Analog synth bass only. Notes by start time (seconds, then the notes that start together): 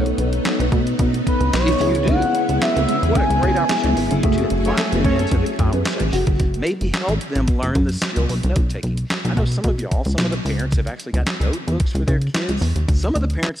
Already playing: B1
0.18 B1
0.59 B1
0.72 B2
0.99 B2
1.40 C#2
1.53 B1
1.80 C#2
2.49 C#2
2.76 C#2
3.03 E2
3.30 C#2
3.43 C#3
3.84 C#2
3.97 G#1
4.11 G1
4.23 F#1
4.51 F#1
4.92 F#1
5.05 F#2
5.32 F#2
5.59 F#2
5.73 F#2
6.00 A1
6.13 F#1
6.27 G1
6.40 F#1
6.81 F#1
7.08 A1
7.36 A1
7.63 F#1
7.75 F#2
8.17 C#2
8.29 B1
8.44 C2
8.56 B1
8.83 B1
9.25 B1
9.37 B2
9.64 B2
10.06 C#2
10.18 B1
10.45 C#2
11.13 C#2
11.40 C#2
11.67 E2
11.95 C#2
12.08 C#3
12.49 C#2
12.61 E2
12.76 D#2
12.88 D2
13.15 D2